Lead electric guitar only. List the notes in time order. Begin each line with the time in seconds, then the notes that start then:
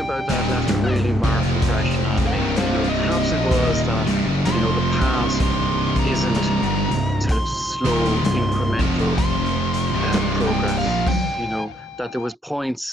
Already playing: G5
2.26 A#4 G5
2.57 C5 F5
2.89 D#5
4.46 C6
5.42 C6
6.00 A#5
7.32 C6
8.25 C6
9.19 C6
10.47 G5
10.78 F5
11.09 G5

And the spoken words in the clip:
about that left a really marked impression on me. You know, perhaps it was that, you know, the past isn't sort of slow, incremental uh, progress you know that there was points